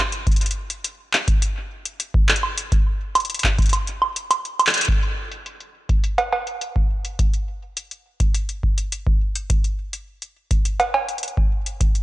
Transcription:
0.12 closed hi-hat
0.27 kick, closed hi-hat
0.32 closed hi-hat
0.36 closed hi-hat
0.41 closed hi-hat
0.46 closed hi-hat
0.51 closed hi-hat
0.70 closed hi-hat
0.84 closed hi-hat
1.13 clap
1.28 kick, closed hi-hat
1.42 closed hi-hat
1.85 closed hi-hat
2.00 closed hi-hat
2.14 kick
2.29 clap
2.36 closed hi-hat
2.43 high woodblock
2.58 closed hi-hat
2.72 kick, closed hi-hat
3.15 closed hi-hat, high woodblock
3.20 closed hi-hat
3.25 closed hi-hat
3.30 closed hi-hat
3.34 closed hi-hat
3.39 closed hi-hat
3.44 kick, clap
3.59 kick, closed hi-hat
3.62 closed hi-hat
3.66 closed hi-hat
3.69 closed hi-hat
3.73 closed hi-hat, high woodblock
3.87 closed hi-hat
4.02 high woodblock
4.16 closed hi-hat
4.31 closed hi-hat, high woodblock
4.45 closed hi-hat
4.59 closed hi-hat, high woodblock
4.67 clap, closed hi-hat
4.70 closed hi-hat
4.74 closed hi-hat
4.78 closed hi-hat
4.81 closed hi-hat
4.85 kick, closed hi-hat
4.88 closed hi-hat
5.03 closed hi-hat
5.32 closed hi-hat
5.46 closed hi-hat
5.60 closed hi-hat
5.89 kick, closed hi-hat
6.04 closed hi-hat
6.18 closed hi-hat, cowbell
6.33 cowbell
6.47 closed hi-hat
6.61 closed hi-hat
6.76 kick
7.05 closed hi-hat
7.19 kick, closed hi-hat
7.34 closed hi-hat
7.77 closed hi-hat
7.91 closed hi-hat
8.20 kick, closed hi-hat
8.34 closed hi-hat
8.49 closed hi-hat
8.63 kick
8.78 closed hi-hat
8.92 closed hi-hat
9.07 kick
9.35 closed hi-hat
9.50 kick, closed hi-hat
9.64 closed hi-hat
9.93 closed hi-hat
10.22 closed hi-hat
10.51 kick, closed hi-hat
10.65 closed hi-hat
10.80 closed hi-hat, cowbell
10.94 cowbell
11.09 closed hi-hat
11.18 closed hi-hat
11.23 closed hi-hat
11.28 closed hi-hat
11.37 kick
11.66 closed hi-hat
11.81 kick, closed hi-hat
11.95 closed hi-hat

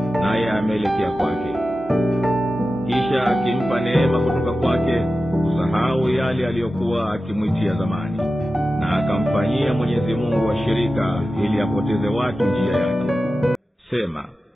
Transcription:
Already playing: B1 B2 D4 F#4 A4 D5
0.14 A4 D5 A5
0.51 A3 B3 D4
0.85 G4 G5
1.19 A3 B3 D4 F#4 F#5
1.55 E4 E5
1.89 B1 B2 D4 G4 A4 D5
2.23 A4 D5 A5
2.58 G3 A3 B3
2.92 G4 G5
3.26 G3 A3 B3 F#4 F#5
3.60 E4 E5
3.94 E1 E2 B3 D4 G4 B4
4.29 F#4 F#5
4.63 E3 G3 D4 E4 G4 E5
5.32 E3 G3 D4
6.03 F#1 F#2
6.73 F#1 F#2
7.48 A1 A2
8.19 D2 F#4 D5
8.39 A2
8.55 D3 F#5
8.74 F#3
8.91 A2 E5
9.11 D3
9.26 A2 D5
9.47 D4
9.62 D3 A4
9.82 F#3
9.96 A2 B4
10.16 D3
10.32 C#2 C#5
10.36 E4
10.51 A2
10.67 C#3
10.85 C#4
11.02 A2
11.19 C#3
11.36 A2
11.53 C#4
11.70 C#3
11.87 C#4
12.05 A2
12.22 C#3
12.40 B2 D4 B4
12.57 F#3
12.73 B2 D5
12.91 F#3
13.01 D5
13.08 B2 C#5
13.25 D3
13.42 B2 B4

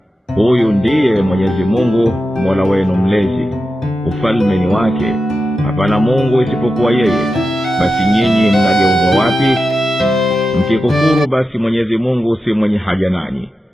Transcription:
0.29 C3
0.58 G4
0.87 A4
1.16 G3
1.47 G4
1.77 E4
2.06 C3
2.35 G4
2.65 A4
2.94 A2
3.23 B2
3.52 C3
3.82 D3
4.11 F#4
4.40 B4
4.70 A3
5.00 F#4
5.30 D4
5.58 D3
5.88 F#4
6.18 B4
6.46 A3
6.76 F#4
7.05 D4 D5
7.35 C3 E4 E5
7.57 E5
7.64 F#5
8.23 G3 E5
8.53 C5 F#5
8.83 G4
9.11 C3 E4 G5
9.56 E5
9.72 E5
10.00 G3 C5
10.30 G4
10.60 G4
10.89 D3 D4 D5
11.19 D5

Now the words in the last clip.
huyu ndiye mwenyezi mungu mola wenu mlezi. Ufalme ni wake. Hapana mungu isipokuwa yeye. Basi nyinyi mnageuzwa wapi? Mkikufuru basi mwenyezi mungu si mwenye haja nanyi.